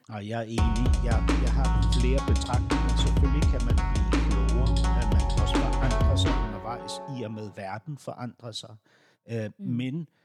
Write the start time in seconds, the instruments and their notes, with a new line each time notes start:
0.58 sub bass F#1, koto F#3, kick, closed hi-hat
0.76 closed hi-hat
0.86 kick
0.94 closed hi-hat
1.11 sub bass A1, koto C#4, kick, closed hi-hat
1.29 snare, closed hi-hat
1.47 closed hi-hat
1.64 koto F#3, closed hi-hat
1.75 mid tom
1.82 mid tom, tambourine
1.92 tambourine
2.00 closed hi-hat
2.18 koto C#4, closed hi-hat
2.28 kick
2.36 closed hi-hat
2.46 tambourine
2.53 kick, closed hi-hat, mid tom
2.71 sub bass A1, koto F#3, snare, closed hi-hat, tambourine
2.89 closed hi-hat
2.99 snare, mid tom
3.07 closed hi-hat
3.17 kick
3.24 koto C#4
3.42 sub bass F#1, analog synth pad F#4, kick, closed hi-hat
3.60 closed hi-hat
3.70 kick
3.76 koto F#3, analog synth pad C#5 G#5, closed hi-hat
3.90 analog synth pad A5
3.95 sub bass A1, kick, closed hi-hat
4.13 snare, closed hi-hat
4.31 koto C#4, closed hi-hat
4.49 closed hi-hat
4.59 mid tom
4.66 mid tom, tambourine
4.76 tambourine
4.84 koto F#3, closed hi-hat
5.02 sub bass F#1, closed hi-hat
5.12 kick
5.20 closed hi-hat
5.30 tambourine
5.37 koto C#4, kick, closed hi-hat, mid tom
5.55 snare, closed hi-hat, tambourine
5.73 koto F#3, closed hi-hat
5.83 snare, mid tom
5.90 koto A3, closed hi-hat
6.01 kick
6.08 sub bass F#2
6.26 sub bass F#1, koto F#3, analog synth pad F#4, snare
6.32 analog synth pad C#5
6.38 analog synth pad G#5
6.43 analog synth pad A5